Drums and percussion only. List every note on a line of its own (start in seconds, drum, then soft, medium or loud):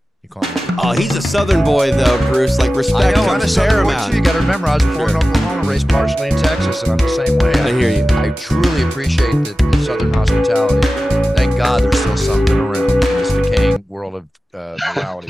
0.42 snare medium
0.56 snare medium
0.69 high tom medium
0.83 high tom medium
0.97 mid tom medium
1.10 mid tom medium
1.25 floor tom medium
1.38 floor tom medium
1.51 kick loud
1.51 closed hi-hat medium
1.65 closed hi-hat soft
1.79 closed hi-hat medium
1.92 closed hi-hat soft
2.06 kick loud
2.06 snare medium
2.06 clap medium
2.20 snare soft
2.34 closed hi-hat medium
2.47 closed hi-hat soft
2.60 kick loud
2.60 closed hi-hat medium
2.74 closed hi-hat soft
2.88 closed hi-hat medium
3.02 kick medium
3.02 closed hi-hat soft
3.15 kick loud
3.15 snare loud
3.15 clap medium
3.30 closed hi-hat soft
3.44 closed hi-hat soft
3.57 closed hi-hat soft
3.70 kick loud
3.70 closed hi-hat medium
3.84 closed hi-hat soft
3.98 closed hi-hat medium
4.11 closed hi-hat soft
4.25 kick loud
4.25 snare loud
4.25 clap medium
4.40 snare soft
4.53 closed hi-hat medium
4.66 closed hi-hat soft
4.80 kick loud
4.80 closed hi-hat medium
4.94 closed hi-hat soft
5.08 closed hi-hat medium
5.21 kick medium
5.21 closed hi-hat soft
5.35 kick loud
5.35 snare loud
5.35 clap loud
5.49 closed hi-hat soft
5.63 open hi-hat medium
5.77 closed hi-hat soft
5.90 kick loud
5.90 closed hi-hat medium
6.17 closed hi-hat medium
6.31 closed hi-hat soft
6.44 kick loud
6.44 snare loud
6.44 clap medium
6.59 snare soft
6.72 closed hi-hat medium
6.85 closed hi-hat soft
6.99 kick loud
6.99 closed hi-hat medium
7.12 closed hi-hat soft
7.26 closed hi-hat medium
7.40 kick medium
7.40 closed hi-hat soft
7.54 kick loud
7.54 snare loud
7.54 clap medium
7.68 closed hi-hat soft
7.81 open hi-hat medium
7.95 closed hi-hat soft
8.09 kick loud
8.09 closed hi-hat medium
8.37 closed hi-hat medium
8.50 closed hi-hat soft
8.64 kick loud
8.64 snare loud
8.64 clap medium
8.77 snare soft
8.77 closed hi-hat soft
8.91 closed hi-hat medium
9.04 closed hi-hat soft
9.18 kick loud
9.18 closed hi-hat medium
9.32 closed hi-hat soft
9.45 closed hi-hat medium
9.59 kick medium
9.59 closed hi-hat soft
9.73 kick loud
9.73 snare medium
10.00 mid tom medium
10.14 floor tom medium
10.28 kick loud
10.28 closed hi-hat medium
10.55 closed hi-hat medium
10.69 closed hi-hat soft
10.83 kick loud
10.83 snare loud
10.83 clap medium
10.96 snare soft
10.96 closed hi-hat soft
11.10 closed hi-hat medium
11.23 closed hi-hat soft
11.38 kick loud
11.38 closed hi-hat medium
11.51 closed hi-hat soft
11.65 closed hi-hat medium
11.79 kick medium
11.79 closed hi-hat soft
11.92 kick loud
11.92 snare loud
11.92 clap medium
12.07 closed hi-hat soft
12.21 open hi-hat medium
12.34 closed hi-hat soft
12.47 kick loud
12.47 closed hi-hat medium
12.75 closed hi-hat medium
12.88 closed hi-hat soft
13.02 kick loud
13.02 snare loud
13.02 clap medium
13.17 snare soft
13.30 closed hi-hat medium
13.43 closed hi-hat soft
13.57 kick loud
13.57 closed hi-hat medium
13.71 closed hi-hat soft